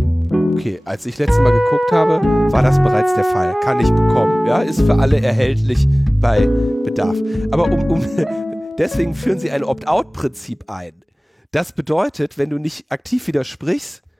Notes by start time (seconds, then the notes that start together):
0.00 E2
0.31 E3 G#3 D4 F#4
1.28 A1 B4
1.92 A4
2.18 E3 A3 G4
2.23 G#1 C#4 G#4
2.50 G#4
2.55 F#1 F#4
3.52 G#4
3.81 A1 E3 A3 C#4 F#4 A4
4.77 A1 E3 A3 C#4 G#4
5.11 A2
5.42 A1
5.75 C#2
6.06 G#1
6.37 A1 B3 C#4 G#4 B4
7.00 A3 A4
7.34 G#1
7.64 F#1 G#3 A3 C#4 E4 C#5
8.23 D#5 E5
8.31 E4
8.91 B1 D3 A3 C#4 C#5
9.23 B3 B4
9.56 A3 A4
9.89 A1
10.19 E2 F#3 G#3 D4 G#4
11.17 F#2